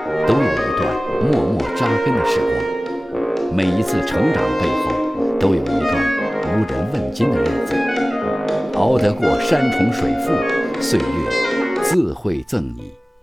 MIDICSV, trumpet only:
0, 0, Header, 1, 2, 480
1, 0, Start_track
1, 0, Key_signature, -5, "minor"
1, 0, Tempo, 509338
1, 49, Time_signature, 2, 2, 24, 8
1, 11254, End_track
2, 0, Start_track
2, 0, Title_t, "Trumpet"
2, 0, Program_c, 0, 56
2, 54, Note_on_c, 0, 70, 105
2, 224, Note_on_c, 0, 72, 93
2, 238, Note_off_c, 0, 70, 0
2, 380, Note_on_c, 0, 73, 98
2, 394, Note_off_c, 0, 72, 0
2, 547, Note_on_c, 0, 75, 97
2, 561, Note_off_c, 0, 73, 0
2, 784, Note_on_c, 0, 72, 85
2, 798, Note_off_c, 0, 75, 0
2, 1259, Note_off_c, 0, 72, 0
2, 1530, Note_on_c, 0, 72, 104
2, 1572, Note_on_c, 0, 70, 74
2, 1586, Note_off_c, 0, 72, 0
2, 1653, Note_on_c, 0, 72, 110
2, 1667, Note_off_c, 0, 70, 0
2, 1752, Note_on_c, 0, 70, 102
2, 1766, Note_off_c, 0, 72, 0
2, 1975, Note_off_c, 0, 70, 0
2, 1980, Note_on_c, 0, 70, 100
2, 2059, Note_on_c, 0, 72, 81
2, 2073, Note_off_c, 0, 70, 0
2, 2118, Note_on_c, 0, 70, 112
2, 2132, Note_off_c, 0, 72, 0
2, 2697, Note_off_c, 0, 70, 0
2, 3432, Note_on_c, 0, 65, 82
2, 3648, Note_on_c, 0, 68, 90
2, 3662, Note_off_c, 0, 65, 0
2, 3874, Note_on_c, 0, 70, 111
2, 3889, Note_off_c, 0, 68, 0
2, 4120, Note_on_c, 0, 72, 103
2, 4134, Note_off_c, 0, 70, 0
2, 4850, Note_off_c, 0, 72, 0
2, 5345, Note_on_c, 0, 77, 104
2, 5474, Note_on_c, 0, 75, 115
2, 5488, Note_off_c, 0, 77, 0
2, 5596, Note_on_c, 0, 73, 102
2, 5610, Note_off_c, 0, 75, 0
2, 5827, Note_on_c, 0, 72, 111
2, 5841, Note_off_c, 0, 73, 0
2, 5947, Note_off_c, 0, 72, 0
2, 5953, Note_on_c, 0, 70, 93
2, 6070, Note_on_c, 0, 68, 86
2, 6084, Note_off_c, 0, 70, 0
2, 6197, Note_off_c, 0, 68, 0
2, 6219, Note_on_c, 0, 68, 72
2, 6430, Note_off_c, 0, 68, 0
2, 6790, Note_on_c, 0, 72, 86
2, 6847, Note_off_c, 0, 72, 0
2, 6923, Note_on_c, 0, 70, 89
2, 7032, Note_on_c, 0, 68, 75
2, 7046, Note_off_c, 0, 70, 0
2, 7266, Note_off_c, 0, 68, 0
2, 7275, Note_on_c, 0, 80, 94
2, 7390, Note_off_c, 0, 80, 0
2, 7415, Note_on_c, 0, 78, 109
2, 7517, Note_on_c, 0, 77, 101
2, 7531, Note_off_c, 0, 78, 0
2, 7651, Note_on_c, 0, 75, 88
2, 7665, Note_off_c, 0, 77, 0
2, 7881, Note_off_c, 0, 75, 0
2, 8690, Note_on_c, 0, 77, 125
2, 9017, Note_on_c, 0, 78, 117
2, 9031, Note_off_c, 0, 77, 0
2, 9282, Note_off_c, 0, 78, 0
2, 9282, Note_on_c, 0, 78, 87
2, 9348, Note_on_c, 0, 77, 111
2, 9362, Note_off_c, 0, 78, 0
2, 9662, Note_off_c, 0, 77, 0
2, 9672, Note_on_c, 0, 75, 108
2, 9821, Note_on_c, 0, 73, 102
2, 9836, Note_off_c, 0, 75, 0
2, 9978, Note_off_c, 0, 73, 0
2, 9985, Note_on_c, 0, 72, 82
2, 10158, Note_on_c, 0, 70, 86
2, 10172, Note_off_c, 0, 72, 0
2, 10306, Note_off_c, 0, 70, 0
2, 10329, Note_on_c, 0, 72, 95
2, 10610, Note_off_c, 0, 72, 0
2, 10638, Note_on_c, 0, 72, 127
2, 10793, Note_on_c, 0, 70, 112
2, 10807, Note_off_c, 0, 72, 0
2, 10950, Note_on_c, 0, 66, 93
2, 10965, Note_off_c, 0, 70, 0
2, 11098, Note_on_c, 0, 68, 105
2, 11112, Note_off_c, 0, 66, 0
2, 11254, Note_off_c, 0, 68, 0
2, 11254, End_track
0, 0, End_of_file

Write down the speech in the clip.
都有一段默默扎根的时光；每一次成长的背后，都有一段无人问津的日子。熬得过山重水复，岁月自会赠你